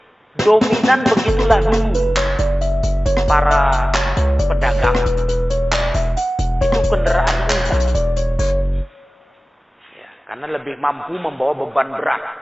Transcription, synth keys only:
1.28 1.70 A4 medium
1.72 1.89 A4 medium
1.95 2.12 B4 medium
2.17 2.34 C#5 medium
2.39 2.56 D5 loud
2.61 3.03 E5 medium
3.06 3.37 C#5 medium
3.39 3.47 D5 medium
3.50 3.92 E5 medium
3.95 4.12 C#5 medium
4.17 4.34 C#5 medium
4.39 4.56 D5 medium
4.61 4.78 C#5 medium
4.83 5.25 B4 loud
5.28 5.45 B4 medium
5.50 5.67 C#5 medium
5.73 5.89 D5 medium
5.95 6.12 E5 medium
6.17 6.59 F#5 medium
6.61 6.93 C#5 loud
6.94 7.03 D5 medium
7.06 7.47 E5 medium
7.50 7.67 C#5 medium
7.72 7.89 C#5 medium
7.95 8.12 D5 medium
8.17 8.34 C#5 medium
8.39 8.60 C#5 medium

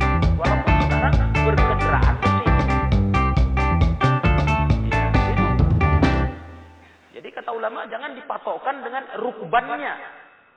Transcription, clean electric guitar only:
0.01 0.16 C4 soft
0.01 0.16 D4 soft
0.01 0.15 G4 medium
0.45 0.61 C4 soft
0.45 0.60 D4 soft
0.45 muted clean electric guitar stroke medium
0.67 0.82 F3 medium
0.67 0.82 A3 medium
0.67 0.83 D4 medium
0.67 0.83 A4 medium
0.90 1.05 A3 medium
0.90 1.05 D4 medium
0.90 1.05 A4 medium
1.35 1.50 A3 soft
1.35 1.50 D4 medium
1.35 1.49 A4 medium
1.57 1.72 B3 medium
1.57 1.72 D4 medium
1.57 1.72 G4 medium
1.79 1.95 D4 soft
1.79 1.94 G4 medium
2.22 2.39 D4 soft
2.22 2.38 G4 medium
2.46 2.61 E3 medium
2.46 2.61 C4 medium
2.46 2.61 D4 medium
2.46 muted clean electric guitar stroke medium
2.68 2.84 C4 medium
2.68 2.84 D4 medium
2.68 2.83 G4 medium
3.14 3.29 C4 medium
3.14 3.28 G4 medium
3.14 muted clean electric guitar stroke medium
3.57 3.73 C4 soft
3.57 3.73 D4 medium
3.57 3.72 G4 medium
4.01 4.17 C4 soft
4.01 4.17 D4 medium
4.01 4.16 G4 medium
4.23 4.39 F3 medium
4.23 4.39 D4 medium
4.23 4.39 A4 medium
4.23 muted clean electric guitar stroke medium
4.47 4.62 A3 medium
4.47 4.62 A4 medium
4.47 muted clean electric guitar stroke medium
4.92 5.07 A3 soft
4.92 5.07 D4 medium
4.92 5.06 A4 medium
5.14 5.28 B3 medium
5.14 5.29 D4 loud
5.14 5.29 G4 loud
5.37 5.52 D4 medium
5.37 5.51 G4 medium
5.81 5.97 D4 soft
5.81 5.95 G4 medium
6.02 6.21 E3 medium
6.02 6.22 C4 medium
6.02 6.22 D4 medium
6.02 6.23 G4 medium

